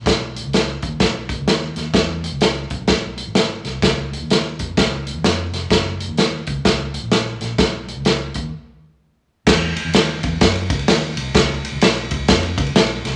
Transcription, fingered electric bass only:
X:1
M:4/4
L:1/16
Q:"Swing" 1/4=128
K:E
V:1 name="Fingered electric bass" clef=bass
B,,,3 C,,3 D,,2 B,,,3 C,, D,,2 D,,2 | E,,3 C,,3 B,,,2 B,,,3 G,,,3 =C,,2 | C,,3 D,,3 ^E,,2 C,,3 D,, E,,2 ^E,,,2 | F,,,3 D,,3 C,,2 C,,3 ^A,,,3 A,,,2 |
B,,,3 C,,3 D,,2 z8 | E,,2 z E,, D,,2 E,,2 F,,2 C,,2 D,,2 =C,,2 | C,,2 z C,, B,,,2 C,,2 ^E,,2 C,,2 B,,,2 =C,,2 |]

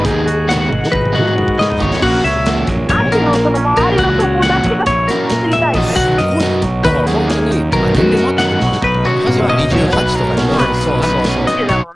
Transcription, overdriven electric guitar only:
X:1
M:9/8
L:1/8
Q:3/8=91
K:B
V:1 name="Overdriven electric guitar"
[D,G,B,D] z [D,G,B,D] z2 [D,G,B,D] z2 [D,G,B,D] | [E,A,CF] z [E,A,CF] z2 [E,A,CF] z2 [E,A,CF] | [E,A,CF] z [E,A,CF] z2 [E,A,CF] z2 [E,A,CF] | [D,F,B,F] z [D,F,B,F] z2 [D,F,B,F] z2 [D,F,B,F] |
[D,F,B,F] z [D,F,B,F] z2 [D,F,B,F] z2 [D,F,B,F] | [B,,F,B,D] [F,B,D] [B,,F,B,D]3 [F,B,D] [B,,F,B,D] [F,B,D] [B,,F,B,D] |]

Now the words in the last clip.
そこ、どこ、ど、どこですか？ってちょっと思っアシのその周りの友達が知りたいよね。すごいよだから本当にまあ年齢もあったと思うよ。あの、橋はまあね28とか27とか、うんそうそうそう20だもんね。